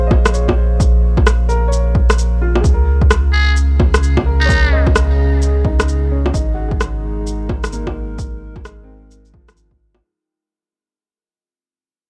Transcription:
0.00 2.63 A#1 medium
0.00 2.66 A#3 medium
0.00 3.51 A#3 medium
0.00 2.66 C#4 medium
0.00 2.42 F4 medium
0.00 3.27 G#4 medium
0.00 0.60 C5 medium
0.00 2.65 F5 medium
0.07 0.74 D#5 medium
0.11 kick loud
0.11 low bongo medium
0.26 cross-stick loud
0.26 shaker medium
0.33 1.06 C#5 medium
0.33 shaker medium
0.48 kick medium
0.48 low bongo medium
0.80 kick loud
0.80 shaker medium
1.17 kick loud
1.17 low bongo soft
1.27 cross-stick loud
1.27 shaker medium
1.49 2.21 A#4 medium
1.49 shaker soft
1.68 2.35 C#5 medium
1.73 shaker medium
1.95 kick loud
2.10 cross-stick loud
2.10 shaker medium
2.18 shaker medium
2.42 2.84 F4 medium
2.55 low bongo medium
2.60 6.32 C#2 medium
2.60 3.01 G#4 medium
2.64 6.34 C#3 medium
2.64 kick loud
2.64 shaker medium
2.74 3.12 A#4 medium
2.83 6.34 C#4 medium
3.02 kick loud
3.11 cross-stick loud
3.11 shaker medium
3.33 3.58 G#4 medium
3.57 shaker medium
3.71 10.03 G#4 medium
3.80 kick loud
3.80 low bongo medium
3.94 cross-stick loud
3.94 shaker medium
4.03 shaker medium
4.17 kick medium
4.17 low bongo medium
4.26 4.48 A#4 medium
4.40 4.86 D#4 loud
4.45 5.12 C#5 medium
4.45 kick loud
4.49 5.21 A#4 medium
4.49 shaker medium
4.72 5.44 D#5 medium
4.87 kick loud
4.87 low bongo soft
4.96 cross-stick loud
4.96 shaker medium
5.42 shaker medium
5.65 6.33 D#4 medium
5.65 kick loud
5.80 cross-stick loud
5.80 shaker medium
5.88 shaker medium
6.12 6.54 C#4 medium
6.26 low bongo medium
6.34 10.01 G#1 medium
6.34 10.03 G#3 medium
6.34 7.06 D#4 medium
6.34 kick loud
6.34 shaker medium
6.46 10.03 D#4 medium
6.54 7.21 F#4 medium
6.68 7.34 G#4 medium
6.68 kick loud
6.81 cross-stick loud
6.81 shaker medium
7.06 10.03 A#4 medium
7.27 shaker medium
7.49 kick loud
7.49 low bongo medium
7.64 cross-stick loud
7.64 shaker medium
7.73 8.45 A#3 medium
7.73 shaker medium
7.87 kick medium
7.87 low bongo medium
8.18 kick loud
8.18 shaker medium
8.56 kick loud
8.56 low bongo soft
8.65 9.37 G#3 medium
8.65 cross-stick loud
8.65 shaker medium
8.84 9.51 C4 medium
9.11 shaker medium
9.25 shaker soft
9.33 10.06 F3 medium
9.33 kick loud
9.48 cross-stick loud
9.48 shaker medium
9.57 shaker medium
9.71 kick medium
9.95 low bongo medium

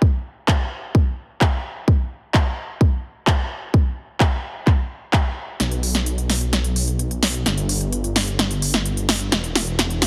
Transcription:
0.02 kick loud
0.48 kick loud
0.48 clap loud
0.95 kick loud
1.41 kick loud
1.41 clap loud
1.88 kick loud
2.34 kick loud
2.34 clap loud
2.81 kick loud
3.27 kick loud
3.27 clap loud
3.74 kick loud
4.20 kick loud
4.20 clap loud
4.67 kick loud
4.67 clap soft
5.13 kick loud
5.13 clap loud
5.60 7.44 B1 medium
5.60 snare soft
5.60 closed hi-hat medium
5.72 closed hi-hat soft
5.83 open hi-hat loud
5.95 snare soft
5.95 closed hi-hat soft
6.06 closed hi-hat medium
6.18 closed hi-hat soft
6.30 snare medium
6.30 open hi-hat loud
6.41 closed hi-hat soft
6.53 snare medium
6.53 closed hi-hat medium
6.64 closed hi-hat soft
6.76 open hi-hat loud
6.88 closed hi-hat soft
6.99 closed hi-hat medium
7.11 closed hi-hat soft
7.23 snare medium
7.23 open hi-hat loud
7.34 closed hi-hat soft
7.46 9.30 G1 medium
7.46 snare medium
7.46 closed hi-hat medium
7.58 closed hi-hat soft
7.69 open hi-hat loud
7.81 closed hi-hat soft
7.92 closed hi-hat medium
8.04 closed hi-hat soft
8.16 snare medium
8.16 open hi-hat loud
8.27 closed hi-hat soft
8.39 snare medium
8.39 closed hi-hat medium
8.51 closed hi-hat soft
8.62 open hi-hat loud
8.74 snare medium
8.74 closed hi-hat soft
8.86 closed hi-hat medium
8.97 closed hi-hat soft
9.09 snare medium
9.09 open hi-hat loud
9.20 closed hi-hat soft
9.32 10.07 E1 medium
9.32 snare medium
9.32 closed hi-hat medium
9.44 closed hi-hat soft
9.55 snare medium
9.55 open hi-hat loud
9.67 closed hi-hat soft
9.79 snare medium
9.79 closed hi-hat medium
9.90 closed hi-hat soft
10.02 snare medium
10.02 open hi-hat loud

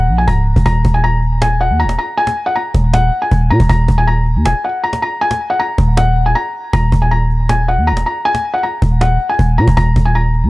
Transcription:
0.00 0.10 D#1 loud
0.00 0.16 F#5 medium
0.09 0.27 A#1 loud
0.09 cajon slap soft
0.15 0.27 G#5 medium
0.15 cajon slap soft
0.21 cajon slap soft
0.28 0.55 C#1 loud
0.28 0.63 A#5 medium
0.28 cajon bass medium
0.47 cajon slap soft
0.56 0.65 D#1 loud
0.56 cajon bass loud
0.66 0.84 D#1 loud
0.66 0.92 A#5 loud
0.66 cajon bass loud
0.85 1.72 D#1 loud
0.85 cajon bass loud
0.85 cajon slap medium
0.94 1.03 G#5 medium
1.04 1.39 A#5 medium
1.04 cajon slap soft
1.23 cajon slap soft
1.42 1.60 G#5 medium
1.42 cajon slap loud
1.60 1.79 F#5 medium
1.60 cajon slap soft
1.70 1.86 D#2 loud
1.80 1.97 A#5 medium
1.80 cajon slap soft
1.84 1.98 D#1 loud
1.89 cajon slap medium
1.99 2.16 A#5 medium
2.17 2.44 G#5 loud
2.17 cajon slap soft
2.27 cajon slap medium
2.46 2.55 F#5 medium
2.56 2.91 A#5 medium
2.56 cajon slap soft
2.74 3.11 D#1 loud
2.74 cajon bass medium
2.74 cajon slap medium
2.93 3.20 F#5 medium
2.93 cajon slap loud
3.12 cajon slap soft
3.22 3.49 G#5 medium
3.31 3.52 D#1 loud
3.31 cajon bass medium
3.50 3.60 A#2 loud
3.50 3.68 A#5 medium
3.50 cajon slap soft
3.60 3.69 D#1 loud
3.60 cajon bass loud
3.69 3.88 D#1 loud
3.69 3.96 A#5 loud
3.69 cajon bass loud
3.88 4.37 D#1 loud
3.88 cajon bass loud
3.88 cajon slap medium
3.98 4.07 G#5 medium
4.07 4.43 A#5 medium
4.07 cajon slap soft
4.27 cajon slap soft
4.36 4.47 D#2 loud
4.45 4.54 D#1 loud
4.45 4.63 G#5 medium
4.45 cajon slap loud
4.64 4.82 F#5 medium
4.64 cajon slap soft
4.84 5.01 A#5 medium
4.84 cajon slap soft
4.93 cajon slap medium
5.02 5.20 A#5 medium
5.02 cajon slap soft
5.21 5.48 G#5 loud
5.21 cajon slap soft
5.31 cajon slap loud
5.50 5.59 F#5 medium
5.59 5.95 A#5 loud
5.59 cajon slap soft
5.78 6.35 D#1 loud
5.78 cajon bass loud
5.78 cajon slap medium
5.85 cajon slap soft
5.91 cajon slap soft
5.97 6.24 F#5 medium
5.97 cajon slap loud
6.16 cajon slap soft
6.23 6.35 G#5 medium
6.23 cajon slap soft
6.29 cajon slap soft
6.35 6.71 A#5 medium
6.73 6.92 D#1 loud
6.73 7.00 A#5 loud
6.73 cajon bass loud
6.92 7.79 D#1 loud
6.92 cajon bass loud
6.92 cajon slap medium
7.02 7.11 G#5 medium
7.11 7.47 A#5 medium
7.11 cajon slap soft
7.30 cajon slap soft
7.49 7.67 G#5 medium
7.49 cajon slap loud
7.68 7.86 F#5 medium
7.68 cajon slap soft
7.78 7.93 D#2 loud
7.87 8.05 A#5 medium
7.87 cajon slap soft
7.92 8.05 D#1 loud
7.97 cajon slap medium
8.06 8.24 A#5 medium
8.25 8.52 G#5 loud
8.25 cajon slap soft
8.35 cajon slap medium
8.54 8.63 F#5 medium
8.63 8.99 A#5 medium
8.63 cajon slap soft
8.82 9.19 D#1 loud
8.82 cajon bass loud
8.82 cajon slap medium
9.01 9.28 F#5 medium
9.01 cajon slap loud
9.20 cajon slap soft
9.29 9.56 G#5 medium
9.39 9.60 D#1 loud
9.39 cajon bass medium
9.58 9.67 A#2 loud
9.58 9.75 A#5 medium
9.58 cajon slap soft
9.68 9.77 D#1 loud
9.68 cajon bass loud
9.77 9.95 D#1 loud
9.77 10.04 A#5 loud
9.77 cajon bass loud
9.96 10.45 D#1 loud
9.96 cajon bass loud
9.96 cajon slap medium
10.05 10.14 G#5 medium
10.15 10.49 A#5 medium
10.15 cajon slap soft
10.34 cajon slap soft
10.44 10.49 D#2 loud

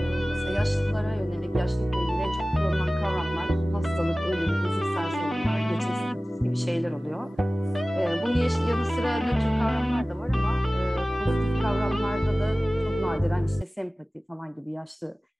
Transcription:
0.00 0.56 E1 medium
0.00 1.54 G3 medium
0.00 1.52 D4 soft
0.00 1.54 D4 medium
0.00 1.54 E4 medium
0.00 1.52 F#4 soft
0.00 1.52 G4 soft
0.00 0.89 B4 medium
0.00 1.52 B4 soft
0.00 1.54 B4 medium
0.58 1.53 G1 medium
1.55 2.49 B1 medium
1.55 3.48 A3 medium
1.55 3.46 D#4 medium
1.55 3.48 D#4 medium
1.55 3.46 F#4 soft
1.55 3.48 F#4 medium
1.55 3.46 A4 soft
1.55 3.46 B4 medium
1.55 3.48 B4 medium
1.93 2.09 B5 medium
2.09 2.22 A5 medium
2.25 2.38 B5 medium
2.41 2.54 A5 medium
2.53 3.47 D#2 medium
2.53 2.70 D#5 medium
2.73 2.87 B4 medium
2.87 3.02 D#5 medium
3.05 3.19 B4 medium
3.21 3.51 B4 medium
3.49 4.44 E2 medium
3.49 7.34 G3 medium
3.49 7.34 D4 soft
3.49 7.35 D4 soft
3.49 7.34 E4 medium
3.49 7.34 F#4 soft
3.49 7.35 G4 soft
3.49 7.34 B4 soft
3.85 4.15 E5 medium
4.17 4.32 D5 medium
4.32 4.49 B4 medium
4.47 5.41 G2 medium
4.47 4.64 A#4 medium
4.65 4.81 A4 medium
4.81 4.97 G4 medium
4.97 5.12 E4 medium
5.14 5.31 D4 medium
5.31 5.47 B3 medium
5.44 6.39 A2 medium
5.44 5.77 A3 medium
5.80 6.10 B3 medium
6.41 7.36 B2 medium
7.38 8.33 G2 medium
7.38 11.22 D4 medium
7.38 11.22 D4 soft
7.38 11.22 E4 medium
7.38 11.22 G4 soft
7.38 11.22 B4 medium
7.38 11.23 B4 medium
7.38 11.22 F#5 soft
7.76 8.05 E5 medium
8.07 8.21 D5 medium
8.26 8.41 B4 medium
8.35 9.29 E2 medium
8.41 8.54 A4 medium
8.55 8.73 A4 medium
8.73 8.86 G4 medium
8.90 9.04 E4 medium
9.04 9.18 D4 medium
9.21 9.34 B3 medium
9.32 10.26 D2 medium
9.36 9.66 A3 medium
9.69 9.98 B3 medium
10.29 11.23 B1 medium
10.34 10.63 G4 medium
10.65 10.95 A4 medium
10.98 11.59 G4 medium
11.25 12.20 A1 medium
11.25 13.62 G3 medium
11.25 13.62 C4 medium
11.25 13.62 C4 soft
11.25 13.62 E4 medium
11.25 13.62 E4 soft
11.25 13.62 G4 soft
11.25 13.62 A4 medium
11.25 13.62 B4 soft
11.61 11.91 A4 medium
11.92 13.17 A4 medium
12.22 13.16 F#1 medium
13.19 13.62 G1 medium

